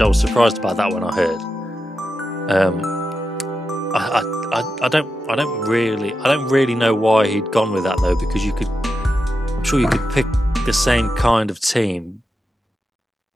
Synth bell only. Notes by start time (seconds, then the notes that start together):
1.12 B5
1.98 D6
2.19 F#6
2.83 E6
3.69 D6
3.91 D6
4.12 E6
4.33 D6
4.55 A5
5.40 C6
5.62 E6
6.27 D6
7.56 C6
7.77 B5
7.98 B5
8.84 D6
9.05 F#6
9.69 E6
10.55 D6
10.76 D6
10.98 E6
11.19 D6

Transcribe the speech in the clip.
I was surprised about that when I heard. Um, I, I, I don't, I don't really, I don't really know why he'd gone with that though, because you could, I'm sure you could pick the same kind of team